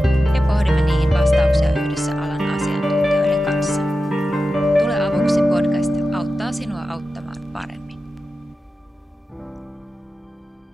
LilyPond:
<<
  \new Staff \with { instrumentName = "Harp" } { \time 4/4 \key g \minor \tempo 4 = 140 g'8 a'4 bes'8 c''8 d''8 ees''4 | g'8 a'4 bes'8 c''8 d''8 d''4 | g'8 a'4 bes'8 c''8 d''8 d''4 | d''2. r4 |
r1 | }
  \new Staff \with { instrumentName = "Clean electric guitar" } { \clef bass \time 4/4 \key g \minor <c ees c''>8 c4 ees8 c8 c8 c''8 ees8 | d8 d4 g8 d8 d8 d''8 g8 | d8 d4 g8 d8 d8 d''8 g8 | <d g bes d'>1~ |
<d g bes d'>1 | }
  \new Staff \with { instrumentName = "808-style bass" } { \clef bass \time 4/4 \key g \minor c,2 bes,,16 c,16 c,4. | r1 | r1 | r1 |
r1 | }
>>